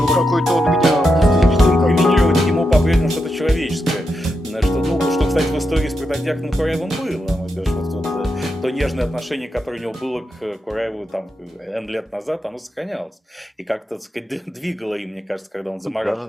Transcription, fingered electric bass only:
0.09 B2
0.47 A#2
1.05 D#2
1.22 F#2
1.43 F2
1.60 E2
2.18 F#2
2.73 E2
2.94 E3
4.63 B1
5.21 B1
6.15 B2
6.53 B1
7.29 F2
7.66 E2
8.25 F#2
8.81 E2
9.01 E3
10.71 B1
11.29 B1
11.85 B2
12.06 B2
12.24 C#2
12.62 B1
13.38 C2

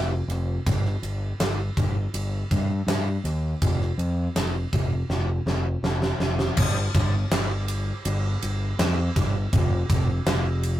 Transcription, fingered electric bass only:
Already playing: F1
0.28 F1
0.66 G1
1.02 G1
1.40 G1
1.77 G1
2.14 G1
2.51 G2
2.87 G2
3.24 D#2
3.62 F1
3.98 F2
4.35 F1
4.73 F1
5.09 F1
5.46 F1
5.83 F1
6.19 F1
6.58 G1
6.95 G1
7.31 G1
8.05 G1
8.43 G1
8.79 F2
9.16 G1
9.53 F1
9.90 F1
10.26 F1

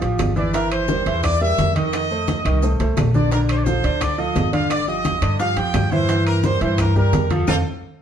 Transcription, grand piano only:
0.01 F3 F4 G4
0.36 E3 E4 E5
0.54 E3 E4 E5
0.88 G3 G4 A#4
1.06 E3 E4 E5
1.41 G3 G4 A#4
1.76 D#3 D#4 D#5
2.11 A3 A4 C5
2.46 D#3 D#4 D#5
2.63 A3 A4 C5
2.80 A3 A4 C5
3.15 D3 D4 D5
3.32 D3 D4 D5
3.67 F3 F4 A4
3.84 D3 D4 D5
4.18 F3 F4 A4
4.53 D3 D4 D5
4.88 F3 F4 G4
5.22 D3 D4 D5
5.40 F3 F4 G4
5.57 F3 F4 G4
5.92 E3 E4 E5
6.09 E3 E4 E5
6.44 G3 G4 A#4
6.61 E3 E4 E5
6.96 G3 G4 A#4
7.31 F3 F4 F5
7.48 C4 F4 A4

